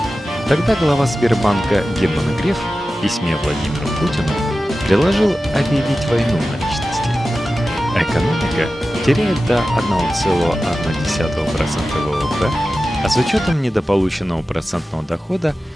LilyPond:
<<
  \new Staff \with { instrumentName = "Lead electric guitar" } { \time 4/4 \key bes \lydian \tempo 4 = 142 c''8 d''8~ \tuplet 3/2 { d''8. e''8 e''16 } f''4. bes'8~ | bes'2. r4 | r4 d''8 c''8 a'8 g'8 c''4 | d''2. r8 a''16 gis''16 |
g''16 a''16 gis''16 g''16 f''16 d''16 f''16 d''16 c''16 bes'16 c''16 bes'16 a'8 bes'8~ | bes'4. r4 c'''16 bes''16 c'''16 bes''16 a''16 g''16 | a''16 g''16 f''16 d''16 f''16 d''16 c''8 d''4 r4 | d'''16 r16 d'''16 c'''16 d'''16 c'''16 a''16 c'''16 a''16 gis''16 g''16 a''16 gis''16 g''16 f''16 g''16 | }
  \new Staff \with { instrumentName = "Distorted electric guitar" } { \clef bass \time 4/4 \key bes \lydian bes,16 r16 f16 bes,16 g16 bes,16 f16 f8 bes,16 bes,16 bes,16 bes,16 bes,8 c16 | bes,16 bes,16 bes,16 d16 bes,16 bes,16 bes,8 f4 bes,8 f8 | d,8 d,16 d,16 d,16 d,16 d,16 d,16 gis,16 d,8 r16 d,16 d,8 ees,16 | gis,16 r8 d,16 a,16 d,16 g,8 d,16 bes,16 d,16 d,16 f,16 r16 g,16 d,16 |
bes,8 bes,16 bes,16 bes,16 bes,16 bes,16 bes,16 e16 bes,8 r16 bes,16 bes,8 bes,16 | e16 r8 bes,16 f16 bes,16 d8 bes,16 f16 bes,16 bes,16 c16 r16 d16 bes,16 | d,8 d,16 d,16 d,16 d,16 d,16 d,16 gis,16 d,8 r16 d,16 d,8 ees,16 | gis,16 r8 d,16 a,16 d,16 g,8 d,16 bes,16 d,16 d,16 f,16 r16 g,16 d,16 | }
  \new Staff \with { instrumentName = "Distorted electric guitar" } { \clef bass \time 4/4 \key bes \lydian bes,16 r16 f16 bes,16 g16 bes,16 f16 f8 bes,16 bes,16 bes,16 bes,16 bes,8 c16 | bes,16 bes,16 bes,16 d16 bes,16 bes,16 bes,8 f4 bes,8 f8 | d,8 d,16 d,16 d,16 d,16 d,16 d,16 gis,16 d,8 r16 d,16 d,8 ees,16 | gis,16 r8 d,16 a,16 d,16 g,8 d,16 bes,16 d,16 d,16 f,16 r16 g,16 d,16 |
bes,8 bes,16 bes,16 bes,16 bes,16 bes,16 bes,16 e16 bes,8 r16 bes,16 bes,8 bes,16 | e16 r8 bes,16 f16 bes,16 d8 bes,16 f16 bes,16 bes,16 c16 r16 d16 bes,16 | d,8 d,16 d,16 d,16 d,16 d,16 d,16 gis,16 d,8 r16 d,16 d,8 ees,16 | gis,16 r8 d,16 a,16 d,16 g,8 d,16 bes,16 d,16 d,16 f,16 r16 g,16 d,16 | }
  \new Staff \with { instrumentName = "Distorted electric guitar" } { \clef bass \time 4/4 \key bes \lydian bes,16 r16 f16 bes,16 g16 bes,16 f16 f8 bes,16 bes,16 bes,16 bes,16 bes,8 c16 | bes,16 bes,16 bes,16 d16 bes,16 bes,16 bes,8 f4 bes,8 f8 | d,8 d,16 d,16 d,16 d,16 d,16 d,16 gis,16 d,8 r16 d,16 d,8 ees,16 | gis,16 r8 d,16 a,16 d,16 g,8 d,16 bes,16 d,16 d,16 f,16 r16 g,16 d,16 |
bes,8 bes,16 bes,16 bes,16 bes,16 bes,16 bes,16 e16 bes,8 r16 bes,16 bes,8 bes,16 | e16 r8 bes,16 f16 bes,16 d8 bes,16 f16 bes,16 bes,16 c16 r16 d16 bes,16 | d,8 d,16 d,16 d,16 d,16 d,16 d,16 gis,16 d,8 r16 d,16 d,8 ees,16 | gis,16 r8 d,16 a,16 d,16 g,8 d,16 bes,16 d,16 d,16 f,16 r16 g,16 d,16 | }
  \new Staff \with { instrumentName = "Fingered electric bass" } { \clef bass \time 4/4 \key bes \lydian bes,,16 r16 f,16 bes,,16 g,16 bes,,16 f,16 f,8 bes,,16 bes,,16 bes,,16 bes,,16 bes,,8 c,16 | bes,,16 bes,,16 bes,,16 d,16 bes,,16 bes,,16 bes,,8 r2 | d,,8 d,,16 d,,16 d,,16 d,,16 d,,16 d,,16 gis,,16 d,,8 r16 d,,16 d,,8 ees,,16 | gis,,16 r8 d,,16 a,,16 d,,16 g,,8 d,,16 bes,,16 d,,16 d,,16 f,,16 r16 g,,16 d,,16 |
bes,,8 bes,,16 bes,,16 bes,,16 bes,,16 bes,,16 bes,,16 e,16 bes,,8 r16 bes,,16 bes,,8 bes,,16 | e,16 r8 bes,,16 f,16 bes,,16 d,8 bes,,16 f,16 bes,,16 bes,,16 c,16 r16 d,16 bes,,16 | d,,8 d,,16 d,,16 d,,16 d,,16 d,,16 d,,16 gis,,16 d,,8 r16 d,,16 d,,8 ees,,16 | gis,,16 r8 d,,16 a,,16 d,,16 g,,8 d,,16 bes,,16 d,,16 d,,16 f,,16 r16 g,,16 d,,16 | }
  \new DrumStaff \with { instrumentName = "Drums" } \drummode { \time 4/4 <hho bd>4 <hho sn>8 bd8 hho4 <hho sn>16 bd8 bd16 | <hho bd>8 bd8 <hho sn>8 bd8 r4 r4 | <cymc bd>8 bd16 bd16 <cymc sn>16 bd16 bd16 bd16 <cymc bd>16 bd8. <cymc sn>16 bd8 bd16 | <cymc bd>8. bd16 <cymc sn>16 bd16 bd8 <cymc bd>16 bd16 bd16 bd16 <cymc sn>8 bd16 bd16 |
<cymc bd>8 bd16 bd16 <cymc sn>16 bd16 bd16 bd16 <cymc bd>16 bd8. <cymc sn>16 bd8 bd16 | <cymc bd>8. bd16 <cymc sn>16 bd16 bd8 <cymc bd>16 bd16 bd16 bd16 <cymc sn>8 bd16 bd16 | <cymc bd>8 bd16 bd16 <cymc sn>16 bd16 bd16 bd16 <cymc bd>16 bd8. <cymc sn>16 bd8 bd16 | <cymc bd>8. bd16 <cymc sn>16 bd16 bd8 <cymc bd>16 bd16 bd16 bd16 <cymc sn>8 bd16 bd16 | }
>>